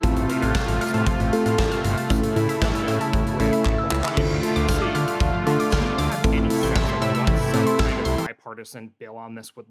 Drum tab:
CC |----------------|----------------|x---------------|----------------|
HH |xxxxxxxxxxxxxxxx|xxxxxxxxxxxx----|--xx--xxx-xx--xx|x-xx--xxx-xx--xx|
CP |----------------|------------x-xx|----------------|----------------|
SD |----o-------o---|----o-----------|----o-------o---|----o-------o---|
BD |o---o---o---o---|o---o---o---o---|o---o---o---o---|o---o---o---o---|